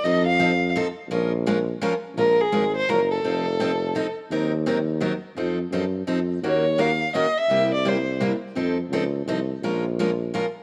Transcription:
X:1
M:3/4
L:1/16
Q:"Swing" 1/4=169
K:Bbm
V:1 name="Violin"
e2 f6 z4 | z12 | B2 A4 c2 B2 =A2- | =A8- A2 z2 |
z12 | z12 | d4 f4 e2 =e2- | =e2 =d2 c4 z4 |
z12 | z12 |]
V:2 name="Steel-string acoustic guitar"
[F,CE=A]2 z2 [F,CEA] z3 [F,CEA] z3 | [F,A,DFB]2 z2 [F,A,DFB] z3 [F,A,DFB] z3 | [F,A,DFB]2 z2 [F,A,DFB] z3 [F,A,DFB] z3 | [F,CE=A]2 z2 [F,CEA] z3 [F,CEA] z3 |
[E,G,CEB]2 z2 [E,G,CEB] z3 [E,G,CEB] z3 | [F,CE=A]2 z2 [F,CEA] z3 [F,CEA] z3 | [E,B,DGB]2 z2 [E,B,DGB] z3 [E,B,DGB] z3 | [C,=G,B,=E=G]2 z2 [C,G,B,EG] z3 [C,G,B,EG] z3 |
[F,CE=A]2 z2 [F,CEA] z3 [F,CEA] z3 | [F,A,DFB]2 z2 [F,A,DFB] z3 [F,A,DFB] z3 |]
V:3 name="Tuba" clef=bass
F,,12 | B,,,8- B,,, z3 | B,,,4 A,,,4 G,,,4 | F,,,12 |
E,,12 | F,,4 G,,4 F,,4 | E,,8- E,, z3 | C,,12 |
F,,4 D,,4 C,,4 | B,,,12 |]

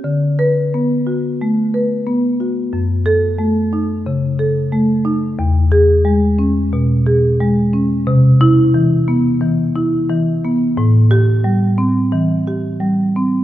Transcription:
X:1
M:4/4
L:1/8
Q:1/4=89
K:Em
V:1 name="Marimba"
z B2 z4 z | z A2 z4 z | z ^G2 z4 z | z E2 z4 z |
z G2 z4 z |]
V:2 name="Marimba"
D,2 B, F A, B B, F | F,,2 A, ^D ^C, A A, D | E,,2 ^G, ^C B,, ^G G, C | C,2 E, B, E, E E, B, |
A,,2 G, C E, G G, C |]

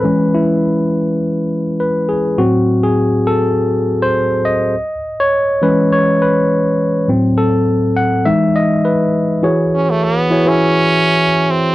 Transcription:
X:1
M:4/4
L:1/16
Q:"Swing 16ths" 1/4=102
K:E
V:1 name="Tine electric piano"
B2 E6 z4 B2 G2 | F3 G3 A4- A =c3 d2- | d3 c3 B2 c2 B4 z2 | z2 A4 f2 e2 d2 B4 |
[E,EFGc]4 z2 [E,EFGc] [E,EFGe]4- [E,EFGe] z4 |]
V:2 name="Tine electric piano" clef=bass
[E,G,C]16 | [A,,F,=C]2 z12 z2 | z6 [E,G,C]2 z8 | [A,,F,=C]2 z6 [E,G,D]2 z6 |
z16 |]
V:3 name="French horn"
z16 | z16 | z16 | z16 |
z2 C A, B,3 C6- C =C2 |]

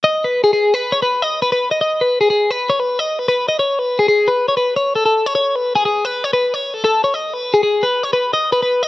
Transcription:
X:1
M:9/8
L:1/16
Q:3/8=101
K:G#phr
V:1 name="Clean electric guitar"
d2 B2 G G2 B2 c B2 d2 B B2 d | d2 B2 G G2 B2 c B2 d2 B B2 d | c2 B2 G G2 B2 c B2 c2 A A2 c | c2 B2 G G2 B2 c B2 c2 A A2 c |
d2 B2 G G2 B2 c B2 d2 B B2 d |]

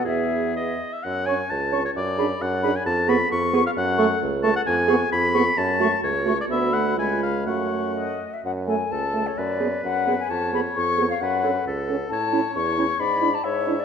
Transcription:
X:1
M:2/4
L:1/16
Q:1/4=132
K:E
V:1 name="Flute"
e6 z2 | [K:F#m] z2 c' z3 c' z | z2 b z3 b z | z2 c' z3 c' z |
z2 c' z3 c' z | z2 c' z3 c' z | z2 c' z3 c' z | b4 b4 |
c'4 ^d3 e | f2 g2 a3 c | d4 f3 g | a2 b2 c'3 ^e |
f4 z4 | [K:A] a4 c'4 | b3 a c3 d |]
V:2 name="Oboe"
G4 d3 e | [K:F#m] f2 g2 a3 c | d4 f3 g | a2 b2 c'3 ^e |
f4 z2 a f | g4 b4 | a4 c3 d | e2 f2 g2 ^e2 |
f6 z2 | z4 A4 | B8 | c8 |
B4 A4 | [K:A] c8 | d4 e4 |]
V:3 name="Clarinet"
G6 z2 | [K:F#m] z2 c z3 c z | z2 G z3 G z | z2 G z3 G z |
z2 A z3 A z | z2 G z3 G z | z2 F z3 F z | F4 ^E4 |
F6 z2 | z2 A z3 A z | z2 G z3 G z | z2 G z3 G z |
z2 A z3 A z | [K:A] z2 E z3 E z | z2 E z3 E z |]
V:4 name="French horn"
B,6 z2 | [K:F#m] z2 C z3 C z | z2 D z3 D z | z2 B, z3 B, z |
z2 A, z3 A, z | z2 B, z3 B, z | z2 A, z3 A, z | B,2 A,2 G,4 |
A,6 z2 | z2 A, z3 A, z | z2 B, z3 B, z | z2 B, z3 B, z |
z2 C z3 C z | [K:A] z2 C z3 C z | z2 D z3 D z |]
V:5 name="Bassoon" clef=bass
E,,6 z2 | [K:F#m] F,,4 C,,4 | F,,4 F,,4 | ^E,,4 E,,4 |
F,,4 C,,4 | ^E,,4 E,,4 | F,,4 C,,4 | D,,4 C,,4 |
F,,6 z2 | F,,4 C,,4 | F,,4 F,,4 | ^E,,4 E,,4 |
F,,4 C,,4 | [K:A] A,,4 E,,4 | G,,4 G,,4 |]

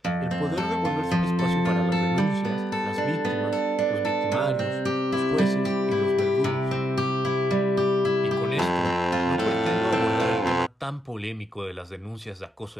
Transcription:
X:1
M:4/4
L:1/8
Q:"Swing 16ths" 1/4=112
K:Flyd
V:1 name="Steel-string acoustic guitar"
F,, C A F F, A F A | G, B, A D B, A D A | C, C G E G, G E G | C, C G E G, G E G |
F,, C F A F C F C |]
V:2 name="Baritone saxophone" clef=bass
z8 | z8 | z8 | z8 |
F,,3 A,,4 F,, |]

